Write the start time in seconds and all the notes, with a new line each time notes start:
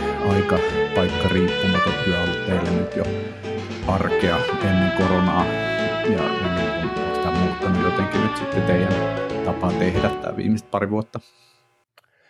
Already playing: D2 D3 G#3 B3 D4 F4 G#4
0.17 G#4
0.30 D3 G#3 B3 F4 G#4, kick, snare, hi-hat pedal, ride
0.57 A4, ride
0.69 D2 D3 F#3 A3 D4 F#4 B4, kick, ride
0.94 A3 B3 D4 F#4 A4 B4
1.08 E2 D3 F#3 A3 D4 F#4 B4, kick, snare, hi-hat pedal, ride
1.37 A4
1.47 D2 D3 F#3 A3 D4 F#4 B4, kick, ride
1.74 D5
1.87 C#2 D3 F#3 A3 D4 F#4 B4, kick, snare, hi-hat pedal, ride
2.26 B1 B2 G3 A3 D#4 G4, kick, ride
2.51 A3 B3 D4 D#4 G4 C5 F5
2.64 B2 G3 A3 D#4 G4 A4 D5, kick, snare, hi-hat pedal, ride
2.91 D5, ride
3.04 G2 B2 G3 A3 D#4 G4, kick, ride
3.43 B2 G3 A3 D#4 G4, hi-hat pedal
3.57 snare
3.69 snare
3.82 E2 E3 B3 D4 G4, kick, crash
4.07 G3 B3 D4 E4 G4 A4
4.21 E3 B3 D4 G4 B4, kick, snare, hi-hat pedal, ride
4.48 G4, ride
4.60 B1 E3 B3 D4 E4 G4, kick, ride
5.00 E3 B3 D4 G4, kick, snare, hi-hat pedal, ride
5.26 ride
5.38 A1 C#3 E3 A3 C#4 E4 F#4, kick, ride
5.64 F#3 A3 C#4 E4 F#4
5.78 C#3 E3 A3 C#4 F#4, kick, snare, hi-hat pedal, ride
6.04 A4, ride
6.17 B1 C#3 E3 A3 C#4 F#4, kick, ride
6.44 E4
6.56 C#2 C#3 E3 A3 C#4 F#4, kick, snare, hi-hat pedal, ride
6.83 F#4
6.95 D2 D3 F#3 A3 D4 F#4 B4, kick, ride
7.34 D3 F#3 A3 D4 F#4 B4, kick, snare, hi-hat pedal, ride
7.59 G3 A3 B3 D4 D#4 G4, ride
7.73 B1 B2 G3 A3 D#4 G4, kick, ride
8.00 D#4
8.12 B2 G3 A3 D4 D#4 G4, kick, snare, hi-hat pedal, ride
8.39 C#4, ride
8.52 A1 C#3 E3 A3 C#4 F#4, kick, ride
8.77 F#3 A3 C#4 E4 F#4
8.90 C#3 E3 A3 C#4 F#4 C5 E5, kick, snare, hi-hat pedal, ride
9.16 F#4 B4, ride
9.29 E1 C#3 E3 A3 C#4 E4 F#4 A4, kick, ride
9.56 E4
9.68 C#3 E3 A3 C#4 F#4, snare, hi-hat pedal
9.81 snare
9.94 D2 D3 F#3 A3 B3 D4 F#4 B4, kick, snare, crash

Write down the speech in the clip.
aika paikka riippumaton työ ollut teille nyt jo arkea ennen koronaa, ja, ja niin kuin, onko tämä muuttanut jotenkin nyt sitten teidän tapaa tehdä tämä viimeiset pari vuotta?